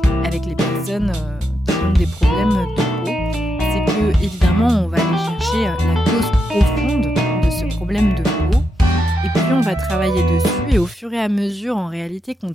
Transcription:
Already playing: clean electric guitar E4
0.03 fingered electric bass C2, clean electric guitar E3 A#3 C4 G4, kick, closed hi-hat
0.31 closed hi-hat
0.58 fingered electric bass C3, clean electric guitar E3 A#3 C4 G4, snare, closed hi-hat
0.86 closed hi-hat
0.99 fingered electric bass A#1
1.13 closed hi-hat
1.41 fingered electric bass C2, closed hi-hat
1.67 clean electric guitar E3 A#3 C4 G4, snare, closed hi-hat
1.81 fingered electric bass E2
1.95 kick, open hi-hat
2.22 fingered electric bass B1, clean electric guitar D#3 A3 D4 F#4 B4, kick, closed hi-hat
2.51 closed hi-hat
2.66 clean electric guitar A4
2.77 fingered electric bass B2, clean electric guitar D#3 A3 D4 F#4 A4, snare, closed hi-hat
3.05 clean electric guitar D#4, closed hi-hat
3.18 fingered electric bass A1
3.33 clean electric guitar D4, closed hi-hat
3.59 fingered electric bass B1, clean electric guitar A3 D4 D#4 F#4, closed hi-hat
3.86 clean electric guitar D#3 A3 D4 F#4, snare, closed hi-hat
4.00 fingered electric bass D#2
4.14 kick, open hi-hat
4.41 fingered electric bass E2, clean electric guitar G3 B3 D4 F#4, kick, closed hi-hat
4.69 closed hi-hat
4.96 fingered electric bass E3, clean electric guitar G3 B3 D4 E4 F#4, snare, closed hi-hat
5.13 clean electric guitar G4
5.24 clean electric guitar A4, closed hi-hat
5.38 fingered electric bass D2, clean electric guitar B4
5.51 closed hi-hat
5.78 fingered electric bass E2, clean electric guitar B3 D4 F#4, closed hi-hat
5.96 clean electric guitar A4
6.05 clean electric guitar G3 B3 D4 F#4, snare, closed hi-hat
6.20 fingered electric bass A2, clean electric guitar A4
6.33 kick, open hi-hat
6.50 clean electric guitar D#4
6.60 fingered electric bass B1, clean electric guitar D#3 A3 D4 F#4, kick, closed hi-hat
6.75 clean electric guitar D4, snare
6.88 closed hi-hat
7.15 fingered electric bass B2, clean electric guitar D#3 A3 D4 D#4 F#4, snare, closed hi-hat
7.43 kick, closed hi-hat
7.57 fingered electric bass A1
7.71 closed hi-hat
7.98 fingered electric bass B1, clean electric guitar A3 D4 F#4, closed hi-hat
8.25 clean electric guitar D#3 A3 D4 F#4, snare, closed hi-hat
8.39 fingered electric bass D#2
8.52 kick, closed hi-hat
8.80 fingered electric bass E2, clean electric guitar G3 B3 D4 F#4, harmonica G5, kick, crash
8.94 snare
8.99 harmonica A5
9.07 closed hi-hat
9.17 harmonica G5
9.35 fingered electric bass E3, clean electric guitar G3 B3 D4 F#4, harmonica E5, snare, closed hi-hat
9.54 harmonica G5
9.62 closed hi-hat
9.72 fingered electric bass D2, harmonica E5
9.89 harmonica D5, closed hi-hat
10.09 harmonica B4
10.17 fingered electric bass E2, clean electric guitar B3 D4 F#4, closed hi-hat
10.44 clean electric guitar G3 B3 D4 F#4, snare, closed hi-hat
10.58 fingered electric bass A2
10.71 kick, open hi-hat

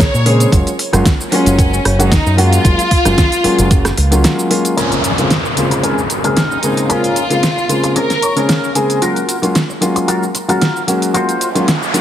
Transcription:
0.00 violin section C#5, snare, closed hi-hat, cabasa
0.14 fingered electric bass A#2, cabasa
0.25 grand piano C#3 G#3 A#3 C4 G#4, open hi-hat
0.40 closed hi-hat, cabasa
0.52 fingered electric bass F#1, grand piano F#3 G#3 A#3 C#4 F4, kick, closed hi-hat, cabasa
0.67 closed hi-hat, cabasa
0.79 open hi-hat
0.93 fingered electric bass F#1, grand piano F#3 G#3 A#3 C#4 F4, cross-stick, closed hi-hat, cabasa
1.06 kick, snare, closed hi-hat, cabasa
1.21 cabasa
1.32 grand piano F#3 G#3 A#3 C#4 F4, violin section C#4, open hi-hat
1.46 fingered electric bass F#1, closed hi-hat, cabasa
1.58 grand piano F#3 G#3 A#3 C#4 F#4, kick, closed hi-hat, cabasa
1.74 cabasa
1.85 fingered electric bass F#1, cross-stick, open hi-hat
1.99 grand piano F#3 G#3 A#3 C#4 F#4, closed hi-hat, cabasa
2.11 violin section D#4, kick, snare, closed hi-hat, cabasa
2.26 fingered electric bass F#2, cabasa
2.37 grand piano F#3 G#3 A#3 C#4 F#4, violin section F4, open hi-hat
2.53 closed hi-hat, cabasa
2.64 fingered electric bass F#1, grand piano F#3 G#3 A#3 C#4 F4, kick, closed hi-hat, cabasa
2.79 closed hi-hat, cabasa
2.91 kick, open hi-hat
3.05 fingered electric bass F#1, grand piano F#3 G#3 A#3 C#4 F4, cross-stick, closed hi-hat, cabasa
3.18 kick, snare, closed hi-hat, cabasa
3.32 closed hi-hat, cabasa
3.44 grand piano F#3 G#3 A#3 C#4 F4, muted fingered electric bass stroke, open hi-hat
3.58 fingered electric bass F#1, closed hi-hat, cabasa
3.70 grand piano F#3 G#3 A#3 C#4 F#4, kick, closed hi-hat, cabasa
3.85 cross-stick, snare, closed hi-hat, cabasa
3.98 fingered electric bass C#2, open hi-hat
4.11 grand piano F#3 G#3 A#3 C#4 F4, closed hi-hat, cabasa
4.24 snare, closed hi-hat, cabasa
4.39 cabasa
4.50 grand piano F#3 G#3 A#3 C#4 F4, open hi-hat
4.65 closed hi-hat, cabasa
4.77 grand piano C#3 G#3 A#3 C4, clean electric guitar C#4 G#4 A#4, closed hi-hat, downlifter, cabasa
4.92 closed hi-hat, cabasa
5.04 closed hi-hat, cabasa
5.18 grand piano C#3 G#3 A#3 C4 F4, closed hi-hat, cabasa
5.30 snare, closed hi-hat, cabasa
5.44 muted clean electric guitar stroke, cabasa
5.57 grand piano C#3 G#3 A#3 C4 F4, closed hi-hat, cabasa
5.71 muted clean electric guitar stroke, closed hi-hat, cabasa
5.83 grand piano C#3 G#3 A#3 C4 G#4, clean electric guitar C#4 G#4 A#4, closed hi-hat, cabasa
5.98 cabasa
6.10 muted clean electric guitar stroke, closed hi-hat, cabasa
6.24 grand piano C#3 G#3 A#3 C4 G#4, clean electric guitar C#4 G#4 A#4, closed hi-hat, cabasa
6.36 violin section D#4, snare, closed hi-hat, cabasa
6.51 cabasa
6.63 grand piano C#3 G#3 A#3 C4 G#4, closed hi-hat, cabasa
6.77 closed hi-hat, cabasa
6.89 grand piano C#3 G#3 A#3 C4 F4, clean electric guitar C#4 G#4 A#4, violin section F4, closed hi-hat, cabasa
7.04 closed hi-hat, cabasa
7.16 closed hi-hat, cabasa
7.30 grand piano C#3 G#3 A#3 C4 F4, closed hi-hat, cabasa
7.43 snare, closed hi-hat, cabasa
7.57 muted clean electric guitar stroke, cabasa
7.68 grand piano C#3 G#3 A#3 C4 F4, closed hi-hat, cabasa
7.83 muted clean electric guitar stroke, closed hi-hat, cabasa
7.95 grand piano C#3 G#3 A#3 C4 G#4, clean electric guitar C#4 G#4 A#4, violin section A#4, closed hi-hat, cabasa
8.10 snare, closed hi-hat, cabasa
8.22 clean electric guitar C#5, muted clean electric guitar stroke, closed hi-hat, cabasa
8.36 grand piano C#3 G#3 A#3 C4 G#4, clean electric guitar C#4 G#4 C#5, closed hi-hat, cabasa
8.49 clean electric guitar F5, snare, closed hi-hat, cabasa
8.64 cabasa
8.75 grand piano C#3 G#3 A#3 C4 G#4, clean electric guitar G#5, closed hi-hat, cabasa
8.90 closed hi-hat, cabasa
9.02 grand piano F#3 G#3 A#3 C#4 F4, clean electric guitar F4 F#4 A#4, closed hi-hat, cabasa
9.16 closed hi-hat, cabasa
9.29 closed hi-hat, cabasa
9.42 grand piano F#3 G#3 A#3 C#4 F4, closed hi-hat, cabasa
9.55 snare, closed hi-hat, cabasa
9.69 muted clean electric guitar stroke, cabasa
9.81 grand piano F#3 G#3 A#3 C#4 F4, closed hi-hat, cabasa
9.95 muted clean electric guitar stroke, closed hi-hat, cabasa
10.08 grand piano F#3 G#3 A#3 C#4 F#4, clean electric guitar F4 F#4 A#4, closed hi-hat, cabasa
10.23 cabasa
10.35 muted clean electric guitar stroke, closed hi-hat, cabasa
10.48 grand piano F#3 G#3 A#3 C#4 F#4, clean electric guitar F4 F#4 A#4, closed hi-hat, cabasa
10.62 snare, closed hi-hat, cabasa
10.76 cabasa
10.87 grand piano F#3 G#3 A#3 C#4 F#4, closed hi-hat, cabasa
11.02 closed hi-hat, cabasa
11.14 grand piano F#3 G#3 A#3 C#4 F4, clean electric guitar F4 F#4 C5, closed hi-hat, noise sweep, cabasa
11.29 closed hi-hat, cabasa
11.41 closed hi-hat, cabasa
11.55 grand piano F#3 G#3 A#3 C#4 F4, closed hi-hat, cabasa
11.68 snare, closed hi-hat, cabasa
11.81 muted clean electric guitar stroke, cabasa
11.93 grand piano F#3 G#3 A#3 C#4 F4, closed hi-hat, cabasa

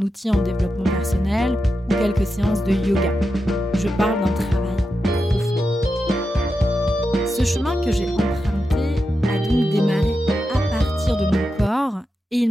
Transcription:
0.33 tine electric piano A#1, upright piano A#2 F4 A#4 D5, kick, closed hi-hat
0.59 kick, closed hi-hat
0.85 tine electric piano D2, clean electric guitar A#3 F4 A#4 D5, upright piano F4 A#4 D5, snare, closed hi-hat
1.12 tine electric piano D2, kick, closed hi-hat
1.38 tine electric piano C2, upright piano F4 A#4 D5, closed hi-hat
1.64 tine electric piano A#1, kick, closed hi-hat
1.90 clean electric guitar A#3 F4 A#4 D5, upright piano F4 A#4 D5, snare, closed hi-hat
2.16 tine electric piano A1, kick, open hi-hat
2.31 closed hi-hat
2.43 tine electric piano A#1, upright piano A#2 F4 A#4 D5, kick, snare
2.70 snare
2.82 snare
2.94 tine electric piano D2, clean electric guitar A#3 F4 A#4 D5, upright piano F4 A#4 D5, snare
3.20 tine electric piano C2, snare
3.34 snare
3.46 tine electric piano A#1, upright piano F4 A#4 D5, snare
3.72 tine electric piano A#1, snare
3.86 clean electric guitar F3 D4, snare
3.99 clean electric guitar G#3 A#3 F4 A#4 D5, upright piano F4 A#4 D5, snare
4.13 clean electric guitar D4 A#4
4.25 tine electric piano D2, snare
4.39 tine electric piano A1, snare
4.51 tine electric piano A#1, upright piano A#2 F4 A#4 D5, kick, closed hi-hat
4.78 kick, closed hi-hat
4.91 tine electric piano A#1
5.03 tine electric piano F2, clean electric guitar D4 F4 A#4 D5, upright piano F4 A#4 D5, snare, closed hi-hat
5.08 tonewheel organ G#4
5.30 tine electric piano A#2, kick, closed hi-hat
5.55 upright piano F4 A#4 D5, tonewheel organ A#4, closed hi-hat
5.83 tine electric piano A#1, tonewheel organ C5, kick, closed hi-hat
5.96 closed hi-hat
6.07 clean electric guitar D4 F4 A#4, upright piano F4 A#4 C5, snare, closed hi-hat
6.11 clean electric guitar D5, tonewheel organ D5
6.35 tine electric piano D2, clean electric guitar D4 F4 A#4 D5, kick, closed hi-hat
6.46 tine electric piano A1, closed hi-hat
6.52 tonewheel organ D5
6.60 tine electric piano A#1, upright piano A#2 F4 A#4 D5, kick, closed hi-hat
6.87 kick, closed hi-hat
7.00 tine electric piano A#1, tonewheel organ A#4
7.13 clean electric guitar D4 F4 A#4 D5, upright piano F4 A#4 D5, snare, closed hi-hat
7.39 tine electric piano F2, kick, closed hi-hat
7.54 tine electric piano D2, tonewheel organ G4
7.65 upright piano F4 A#4 D5, tonewheel organ F4, closed hi-hat
7.93 tine electric piano A#1, kick, closed hi-hat
8.06 snare
8.17 tine electric piano C#2, clean electric guitar D4 F4 A#4 D5, upright piano F4 A#4 F5, snare, closed hi-hat
8.44 tine electric piano D2, kick, snare, closed hi-hat
8.70 tine electric piano D#2, upright piano D#3 D#4 G4 A#4, kick, closed hi-hat
8.97 kick, closed hi-hat
9.09 tine electric piano D#2
9.22 tine electric piano A#2, upright piano D#4 G4 A#4, clean electric guitar D#4 G4 A#4 D#5, snare, closed hi-hat
9.29 tonewheel organ G4
9.50 tine electric piano D#3, kick, closed hi-hat
9.76 upright piano D#4 G4 C5, closed hi-hat
9.80 tonewheel organ A#4
10.03 tine electric piano D#2, kick, closed hi-hat
10.27 upright piano D#4 G4 C5, clean electric guitar D#4 G4 A#4 D#5, tonewheel organ C5, snare, closed hi-hat
10.54 tine electric piano G2, clean electric guitar D#4 G4 A#4 D#5, tonewheel organ D5, kick, closed hi-hat
10.67 tine electric piano D2
10.79 tine electric piano D#2, upright piano D#3 D#4 G4 A#4, tonewheel organ D#5, kick, closed hi-hat
11.06 kick, closed hi-hat
11.19 tine electric piano D#2
11.32 upright piano D#4 G4 A#4, clean electric guitar D#4 G4 A#4 D#5, snare, closed hi-hat
11.59 tine electric piano A#2, kick, closed hi-hat

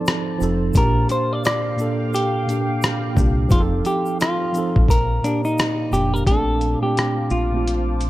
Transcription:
Already playing: tine electric piano F3 C4 D#4 A4, ambient pad C5 F5 A5, clean electric guitar D5
0.06 cross-stick, closed hi-hat, shaker
0.38 fingered electric bass F1, tine electric piano F3 C4 D#4, shaker
0.43 tine electric piano A4
0.73 fingered electric bass A#1, tine electric piano A#2 A#3 D4, ambient pad A#3 F5 G5 D6, kick, closed hi-hat, shaker
0.78 tine electric piano G4, clean electric guitar A#4
1.09 clean electric guitar C5, closed hi-hat, shaker
1.33 clean electric guitar D5
1.44 clean electric guitar D5, cross-stick, closed hi-hat, shaker
1.76 tine electric piano A#2 A#3 D4, shaker
1.81 tine electric piano A4
2.14 clean electric guitar G4, closed hi-hat, shaker
2.46 tine electric piano A#2 A#3 D4, closed hi-hat, shaker
2.52 tine electric piano G4
2.82 cross-stick, closed hi-hat, shaker
3.15 fingered electric bass C2, tine electric piano A#2 A#3 D4, kick, shaker
3.20 tine electric piano G4
3.49 fingered electric bass F1, tine electric piano F3 C4 D#4, clean electric guitar F4, ambient pad C5 F5 A5 D#6, kick, closed hi-hat, shaker
3.54 tine electric piano G#4
3.61 tine electric piano A4
3.85 clean electric guitar G4, closed hi-hat, shaker
4.06 shaker
4.20 clean electric guitar F4, cross-stick, closed hi-hat, shaker
4.53 tine electric piano F3 C4 D#4, shaker
4.58 tine electric piano A4
4.76 fingered electric bass A1, kick
4.88 fingered electric bass A#1, ambient pad A#4 F5 G5 D6, clean electric guitar A#4, kick, closed hi-hat, shaker
5.22 tine electric piano A#2 A#3 D5, clean electric guitar D4, closed hi-hat, shaker
5.27 tine electric piano G4
5.45 clean electric guitar D#4, shaker
5.58 cross-stick, closed hi-hat, shaker
5.91 fingered electric bass F1, tine electric piano A#2 A#3 D4, clean electric guitar G4, shaker
5.96 tine electric piano G4
6.14 clean electric guitar A#4, shaker
6.26 fingered electric bass A#1, tine electric piano A#2 A3 C4, clean electric guitar A4, ambient pad C5 F5 A5 D6, kick, closed hi-hat
6.31 tine electric piano D4
6.61 closed hi-hat, shaker
6.81 tine electric piano A#2 A3 C4, clean electric guitar G4
6.86 tine electric piano D4
6.97 cross-stick, closed hi-hat
7.30 fingered electric bass A#1, clean electric guitar F4, shaker
7.51 tine electric piano A#2 A3 C4
7.57 tine electric piano F4
7.68 closed hi-hat
8.01 closed hi-hat, shaker

